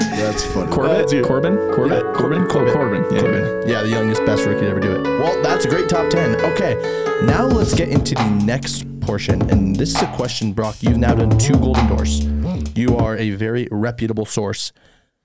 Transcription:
0.00 0.10 E3 medium
0.00 0.10 B3 medium
0.00 0.10 D4 medium
0.00 0.10 G#4 loud
0.00 0.63 G#5 medium
0.00 0.58 B5 medium
0.00 0.26 C#6 medium
0.00 snare loud
0.12 3.66 F#2 medium
0.12 3.66 F#3 medium
0.12 3.66 E4 medium
0.12 1.91 F#4 medium
0.12 3.66 A4 loud
0.35 0.63 G#4 medium
0.57 1.46 A4 medium
0.79 2.58 B4 medium
1.24 3.15 C#5 medium
1.46 1.75 A4 medium
1.69 2.13 G#4 medium
1.91 4.35 F#4 medium
2.13 2.42 G#4 medium
2.36 2.80 A4 medium
2.59 4.14 B4 medium
2.81 3.92 A4 medium
3.25 3.76 C#5 medium
3.70 5.47 D2 medium
3.70 5.47 D3 medium
3.70 5.47 C#4 medium
3.70 5.47 F#4 medium
3.70 4.43 D5 loud
3.92 5.26 A4 medium
4.15 5.04 B4 medium
4.37 4.88 C#5 medium
4.82 6.22 D5 medium
5.04 5.94 B4 medium
5.26 5.55 A4 medium
5.49 7.26 E2 medium
5.49 7.26 E3 medium
5.49 7.26 D4 medium
5.49 5.77 G#4 medium
5.49 7.26 G#4 medium
5.71 6.83 A4 medium
5.94 6.38 B4 medium
6.16 8.07 C#5 medium
6.39 8.44 B4 medium
6.84 7.12 A4 medium
7.06 9.33 G#4 medium
7.28 7.50 F#1 loud
7.28 kick loud
7.28 closed hi-hat medium
7.50 7.61 A1 loud
7.50 kick medium
7.50 closed hi-hat medium
7.62 7.73 F#1 loud
7.62 kick loud
7.73 7.94 F#1 loud
7.73 kick loud
7.73 closed hi-hat medium
7.95 9.26 F#1 loud
7.95 kick loud
7.95 closed hi-hat medium
8.18 clap loud
8.18 closed hi-hat medium
8.40 closed hi-hat medium
8.63 closed hi-hat medium
9.07 closed hi-hat medium
9.30 9.40 F#1 loud
9.30 kick medium
9.30 closed hi-hat medium
9.41 9.52 F#1 loud
9.41 kick loud
9.52 9.98 A1 loud
9.52 kick loud
9.52 closed hi-hat medium
9.75 closed hi-hat medium
9.97 10.29 E1 medium
9.97 clap loud
9.97 closed hi-hat medium
10.19 closed hi-hat medium
10.25 closed hi-hat medium
10.30 closed hi-hat medium
10.36 closed hi-hat soft
10.42 closed hi-hat medium
10.64 open hi-hat medium
10.86 11.08 D2 loud
10.86 kick loud
10.86 closed hi-hat medium
11.09 11.44 A2 loud
11.09 kick medium
11.09 closed hi-hat medium
11.20 kick loud
11.31 kick loud
11.31 closed hi-hat medium
11.42 11.53 D3 loud
11.54 12.45 D2 loud
11.54 kick loud
11.54 closed hi-hat medium
11.76 clap loud
11.76 closed hi-hat medium
11.98 closed hi-hat medium
12.21 closed hi-hat medium
12.43 12.56 F#3 medium
12.54 12.65 D2 loud
12.66 closed hi-hat medium
12.88 13.07 E1 loud
12.88 kick medium
12.88 closed hi-hat medium
12.99 kick loud

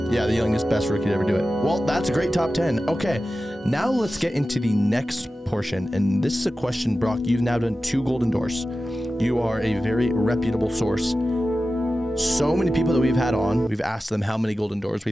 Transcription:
0.00 4.12 E2 medium
0.00 4.13 G#3 medium
0.00 6.09 C#4 medium
0.00 7.39 F#4 medium
0.00 5.40 B4 medium
0.00 4.14 F#6 medium
4.12 13.67 B1 medium
4.12 13.67 B3 medium
4.77 13.67 E4 medium
6.27 13.67 A4 medium

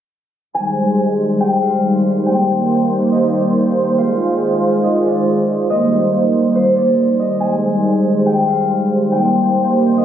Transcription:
0.55 5.65 D#3 medium
0.55 3.94 G3 medium
0.55 2.25 G#3 medium
0.55 5.65 C5 medium
0.55 1.46 G#5 medium
1.40 2.26 G5 medium
1.62 3.28 F5 medium
2.26 3.96 A#3 medium
2.26 3.82 G5 medium
3.12 3.39 D#5 medium
3.33 4.90 D5 medium
3.98 5.68 G#3 medium
3.98 5.68 F4 medium
3.98 5.64 F5 medium
4.84 5.11 D#5 medium
5.05 5.76 D5 medium
5.69 9.09 D#3 medium
5.69 10.04 G3 medium
5.69 7.39 A#3 medium
5.69 9.09 C5 medium
5.69 6.82 D#5 loud
6.55 8.53 C5 medium
6.76 7.25 D5 medium
7.19 8.98 D#5 medium
7.40 9.10 G#3 medium
7.40 8.32 G#5 medium
8.26 9.12 G5 medium
8.48 10.04 F5 medium
9.12 10.04 D#3 medium
9.12 10.04 A#3 medium
9.12 10.04 C5 medium
9.12 10.04 G5 loud
9.97 10.04 D#5 medium

